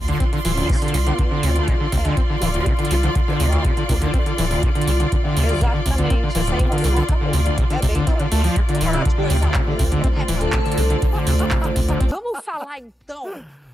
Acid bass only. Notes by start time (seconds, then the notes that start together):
0.08 D3
0.20 C4
0.33 D3
0.45 E3
0.57 D2
0.69 D3
0.82 D3
0.94 C3
1.06 D3
1.19 D3
1.31 D3
1.43 C3
1.56 D2
1.68 D3
1.80 D3
1.92 C3
2.05 D3
2.17 C4
2.30 D3
2.42 E3
2.54 D2
2.66 D3
2.79 D3
2.91 C3
3.03 D3
3.15 D3
3.28 D3
3.40 C3
3.52 D2
3.64 D3
3.77 D3
3.89 C3
4.02 D3
4.14 C4
4.26 D3
4.38 E3
4.51 D2
4.63 D3
4.75 D3
4.88 C3
5.00 D3
5.12 D3
5.25 D3
5.37 C3
5.49 D2
5.61 D3
5.74 D3
5.86 C3
5.98 D3
6.10 C4
6.23 D3
6.35 E3
6.47 D2
6.60 D3
6.72 D3
6.84 C3
6.97 D3
7.09 D3
7.21 D3
7.33 C3
7.46 D2
7.58 D3
7.70 D3
7.82 C3
7.95 D3
8.07 C4
8.20 D3
8.32 A3
8.44 F3
8.56 A3
8.69 D3
8.81 E3
8.93 C3
9.05 D3
9.18 D3
9.30 C3
9.43 D2
9.55 D3
9.67 D3
9.79 C3
9.92 D3
10.04 C4
10.16 D3
10.28 E3
10.41 D2
10.53 D3
10.65 D3
10.78 C3
10.90 D3
11.02 D3
11.15 D3
11.27 C3
11.39 D2
11.51 D3
11.64 D3
11.76 C3
11.88 D3
12.00 C4